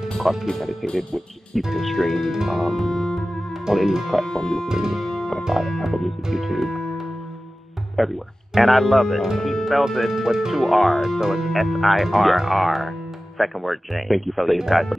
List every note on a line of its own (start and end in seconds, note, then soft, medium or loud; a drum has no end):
0.00 0.09 A3 medium
0.00 0.89 A4 medium
0.10 0.16 A3 medium
0.10 riq soft
0.10 darbuka dum medium
0.17 0.25 A3 medium
0.26 0.32 A3 medium
0.33 0.39 A3 medium
0.41 0.46 A3 soft
0.48 0.54 A3 medium
0.48 riq soft
0.48 darbuka tek medium
0.55 0.62 A3 medium
0.87 riq soft
0.87 darbuka tek medium
1.07 riq soft
1.07 darbuka ka soft
1.25 riq soft
1.25 darbuka ka soft
1.46 riq soft
1.63 1.70 E3 medium
1.63 2.43 E4 medium
1.63 darbuka dum medium
1.72 1.77 E3 soft
1.78 1.85 E3 medium
1.83 1.93 E3 soft
1.83 darbuka ka soft
1.94 2.00 E3 soft
2.01 2.08 E3 soft
2.09 2.15 E3 soft
2.16 2.22 E3 soft
2.23 2.31 E3 medium
2.34 2.41 G#3 medium
2.40 3.13 F3 medium
2.40 3.16 F4 medium
2.40 darbuka dum medium
2.60 darbuka ka soft
2.79 darbuka dum medium
3.17 3.26 E4 medium
3.17 darbuka dum medium
3.25 3.35 F4 medium
3.33 3.42 E4 medium
3.41 3.50 F4 medium
3.49 3.58 E4 medium
3.56 3.68 F4 medium
3.56 darbuka tek medium
3.67 3.87 E3 medium
3.67 3.97 E4 medium
3.88 3.94 E3 medium
3.94 4.70 F3 medium
3.94 4.71 F4 loud
3.94 darbuka tek medium
4.51 darbuka ka soft
4.70 4.78 F3 medium
4.70 5.44 F4 medium
4.70 darbuka dum medium
4.78 4.85 G#3 medium
4.84 5.46 F3 medium
4.90 darbuka ka soft
5.47 5.93 E3 medium
5.47 5.94 E4 medium
5.47 darbuka dum medium
5.66 darbuka ka soft
5.86 darbuka dum medium
6.24 7.35 E3 medium
6.24 7.36 E4 medium
6.24 darbuka dum medium
6.62 darbuka tek medium
7.00 darbuka tek medium
7.58 darbuka ka soft
7.77 darbuka dum medium
7.96 darbuka ka soft
8.54 9.23 G#3 medium
8.54 9.26 G#4 loud
8.54 darbuka dum medium
8.73 darbuka ka soft
8.91 darbuka dum medium
9.24 9.30 G#3 medium
9.29 9.86 A3 medium
9.29 9.84 A4 medium
9.29 darbuka dum medium
9.67 darbuka tek medium
9.87 9.93 A3 medium
9.87 10.47 A4 medium
9.95 10.01 A3 medium
10.03 10.08 A3 medium
10.03 darbuka tek medium
10.10 10.16 A3 medium
10.18 10.24 A3 medium
10.25 10.32 A3 medium
10.33 10.41 A3 medium
10.45 11.03 F3 medium
10.45 11.24 F4 medium
10.64 darbuka ka soft
10.83 darbuka dum medium
11.03 11.23 F3 medium
11.03 darbuka ka soft
11.22 11.95 E3 medium
11.22 12.02 E4 medium
11.22 darbuka ka soft
11.61 darbuka dum medium
11.80 darbuka ka soft
11.99 12.06 F3 medium
11.99 12.40 F4 medium
11.99 darbuka dum medium
12.06 12.13 G#3 medium
12.14 12.38 F3 medium
12.38 13.11 E3 medium
12.38 13.14 E4 medium
12.38 darbuka dum medium
12.75 darbuka tek medium
13.14 darbuka tek medium
13.33 darbuka ka soft
13.90 darbuka dum medium
14.09 darbuka ka soft
14.61 14.67 B3 soft
14.68 14.95 A3 medium
14.68 14.95 A4 medium
14.68 darbuka dum medium
14.87 darbuka ka soft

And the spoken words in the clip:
called Premeditated, which you can stream um, on any platform you listen to music, Spotify, Apple Music, YouTube, everywhere. And I love it. he Um, spells it with two R's, so it's S I R R, second word James. Thank you for so you that. Guys